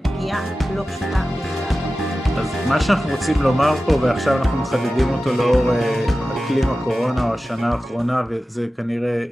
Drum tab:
HH |x-oxx-oxx-oxx-ox|x-oxx-oxx-oxx-ox|x-oxx-oxx-oxx-ox|x-oxx-oxx-ox----|
CP |----x-------x---|----x-------x---|----x-------x---|----x-----------|
SD |----o-------o---|----o-------o---|----o-------o---|----o-------oooo|
BD |o---o---o---o---|o---o---o---o---|o---o---o---o---|o---o---o---o---|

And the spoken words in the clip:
פגיעה לא פשוטה בכלל. אז מה שאנחנו רוצים לומר פה, ועכשיו אנחנו מחדדים אותו לאור אה, אקלים הקורונה או השנה האחרונה, וזה כנראה